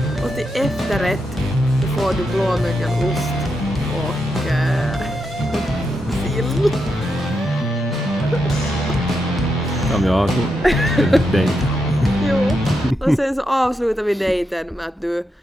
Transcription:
Already playing: D3 E3 G3 C5
0.03 D1 D2
0.16 D5, kick, open hi-hat
0.47 D5, open hi-hat
0.63 D1 D2
0.78 snare, open hi-hat
0.92 F1 F2, kick
1.07 D1 D2, open hi-hat
1.37 G1 G2, kick, open hi-hat
1.52 C2 C3
1.67 open hi-hat
1.82 D1 D2, kick
1.97 D1 D2 A4, snare, open hi-hat
2.12 A1 A2, kick
2.27 A#1 A#2 C5, open hi-hat
2.57 D5, kick, open hi-hat
2.86 F5, open hi-hat
3.01 D1 D2, kick
3.16 snare, open hi-hat
3.45 E1 E2, kick, open hi-hat
3.61 G1 G2
3.75 D1 D2, kick, open hi-hat
4.05 open hi-hat
4.35 D1 D2 C5, snare, open hi-hat
4.50 C2 C3, kick
4.65 D5, open hi-hat
4.80 D1 D2
4.94 F5, kick, open hi-hat
5.24 F5, open hi-hat
5.39 D1 D2
5.53 snare, open hi-hat
5.64 F1 E5, kick
5.69 F2
5.82 D1 D2, open hi-hat
6.12 G1 G2, kick, open hi-hat
6.28 C2 C3
6.42 open hi-hat
6.57 D1 D2, kick
6.72 D1 D2 A4, snare, open hi-hat
6.87 A1 A2, kick
7.01 F1 F2 C5, open hi-hat
7.17 snare
7.32 G2 D5
7.46 D2
7.61 A#2
7.91 D2, snare
8.06 G2
8.20 D2, mid tom
8.35 floor tom
8.50 D1 D2 D3 A3 E4, kick, crash
8.94 F1 F2, kick
9.08 snare, crash
9.39 E1 E2, kick
9.68 crash
9.83 D1 D2, kick
9.98 D1 D2
10.27 E1 E2, snare, crash
10.72 D1 D2, kick
10.87 kick, crash
11.02 muted distorted electric guitar stroke, muted fingered electric bass stroke
11.16 F1 F2, kick, snare
11.46 snare, crash
11.61 D1 D2, kick
11.90 D1 D2
12.05 G1 G2, kick, crash
12.50 A1 A2, kick
12.65 D1 D2, snare, crash

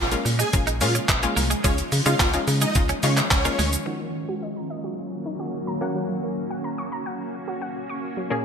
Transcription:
Already playing: A#1 C#3 F3 G#3 A#3 F4
0.12 G#3 A#3 C#4 F4, closed hi-hat, shaker
0.25 A#2, muted clean electric guitar stroke, open hi-hat, shaker
0.39 D#4 G#4 G#5, closed hi-hat, shaker
0.53 A#1 G#3 A#3 C#4 F4, kick, closed hi-hat, shaker
0.67 D#4, closed hi-hat, shaker
0.81 A#2 G#3 A#3 C#4 F4 G#4 F5, muted clean electric guitar stroke, open hi-hat, shaker
0.95 C#4, closed hi-hat, shaker
1.09 A#1, muted clean electric guitar stroke, kick, clap, closed hi-hat, shaker
1.23 G#3 A#3 C#4 F4, closed hi-hat, shaker
1.37 C2 A#3, open hi-hat, shaker
1.50 G#3, closed hi-hat, shaker
1.64 C#2 D#3 G#3 C#4 D#4 F4 C#5, kick, closed hi-hat, shaker
1.78 closed hi-hat, shaker
1.92 C#3, muted clean electric guitar stroke, open hi-hat, shaker
2.06 C#3 G#3 C#4 D#4 F4 F5, closed hi-hat, shaker
2.20 C#2 A#3 F4 F5, kick, clap, closed hi-hat, shaker
2.34 G#3 C#4 D#4 F4, closed hi-hat, shaker
2.48 C#3, muted clean electric guitar stroke, open hi-hat, shaker
2.61 G#3 D#4 D#5, closed hi-hat, shaker
2.75 C#2 G#3 C#4 D#4 F4, kick, closed hi-hat, shaker
2.89 C#4, closed hi-hat, shaker
3.03 C#3 G#3 C#4 D#4 F4 C#5, muted clean electric guitar stroke, open hi-hat, shaker
3.17 C#4, clap, closed hi-hat, shaker
3.31 C#2 C#4 C#5, muted clean electric guitar stroke, kick, clap, closed hi-hat, shaker
3.45 G#3 A#3 C#4 D#4 F4, closed hi-hat, shaker
3.59 D2 G#3, open hi-hat, shaker
3.73 closed hi-hat, shaker
3.86 D#3 F#3 A#3 C#4 D#4 F#4
4.01 A#3
4.29 F#4
4.42 D#5
4.56 A#5
4.70 D#5
4.84 F#4
5.26 D#4
5.40 F#4
5.67 A#5
5.81 A#3 C#4 F#4
5.95 F#3
6.09 F#3
6.23 A#3
6.51 F#5
6.64 A#5
6.78 C#6
6.92 A#5
7.06 F#5
7.48 F#4
7.62 F#5
7.89 C#6
8.17 F#3
8.30 A#2 A#3 C#4 G#4

